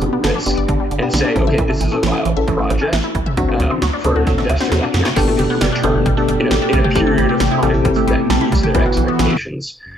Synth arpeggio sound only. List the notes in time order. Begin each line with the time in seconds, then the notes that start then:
0.02 D3
0.13 B3
0.24 D3
0.35 D4
0.46 D3
0.57 D5
0.69 D3
0.80 G3
0.91 D3
1.02 B3
1.14 D3
1.25 D4
1.36 E3
1.47 E5
1.58 E3
1.69 A3
1.81 E3
1.92 C#4
2.03 E3
2.14 E4
2.25 E3
2.37 E5
2.48 E3
2.59 A3
2.70 E3
2.81 C#4
2.93 E3
3.04 E4
3.15 E3
3.26 E5
3.37 F#3
3.49 A3
3.60 F#3
3.71 C4
3.82 F#3
3.93 D4
4.05 F#3
4.16 F#4
4.27 F#3
4.38 A3
4.49 F#3
4.60 C4
4.72 F#3
4.83 D4
4.94 F#3
5.05 F#4
5.16 G3
5.28 A3
5.39 G3
5.50 B3
5.61 G3
5.72 D4
5.84 G3
6.06 G3
6.17 A3
6.28 G3
6.51 G3
6.62 D4
6.73 G3
6.84 G4
6.96 G3
7.07 A3
7.18 G3
7.29 C4
7.40 G3
7.51 E4
7.63 G3
7.85 G3
7.96 A3
8.07 G3
8.30 G3
8.41 E4
8.52 G3
8.63 G4
8.75 E3
8.86 F#3
8.97 E3
9.08 B3
9.19 E3
9.30 E4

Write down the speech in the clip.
the risk and say, okay, this is a viable project um, for an investor that can actually make a return in a in a period of time that's that meets their expectations.